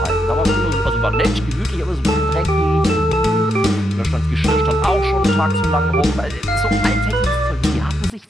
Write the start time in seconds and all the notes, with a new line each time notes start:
0.05 F1, kick, ride
0.09 A4
0.45 G1 A#4, kick, snare, hi-hat pedal, ride
0.72 A#4, ride
0.85 A1, kick
1.13 A4
1.24 A#1, kick, snare, hi-hat pedal, ride
1.51 ride
1.65 C2, kick, ride
2.05 D2 A4, kick, snare, hi-hat pedal, ride
2.32 ride
2.45 D#2 G4, kick, ride
2.84 F2, kick, snare, hi-hat pedal, ride
2.89 A4
2.98 D#2
3.11 C2 A4, ride
3.24 A2, kick, ride
3.51 ride
3.55 G4
3.64 G2, kick, snare, hi-hat pedal, ride
3.91 ride
4.04 D#2, kick, ride
4.44 D2, kick, snare, hi-hat pedal, ride
4.48 A4
4.71 ride
4.84 C2, kick, ride
4.88 G4
5.24 G2, kick, snare, hi-hat pedal, ride
5.29 A#4
5.50 ride
5.54 A#4
5.63 E2, kick, ride
5.94 G4
6.03 C2, kick, snare, hi-hat pedal, ride
6.30 C2, ride
6.43 G1, kick, ride
6.48 F5
6.71 snare
6.84 A1, kick, snare, hi-hat pedal, ride
7.10 B4, ride
7.23 B1 D5, kick, ride
7.63 D2, kick, snare, hi-hat pedal, ride
7.90 ride
8.03 F2, kick, ride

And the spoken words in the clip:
halten. Da war es immer so, also war nett, gemütlich, aber so ein bisschen dreckig und hm, und da stand das Geschirr stand auch schon einen Tag zu lang rum. Also so alltägliches Zeug. Und die hatten sich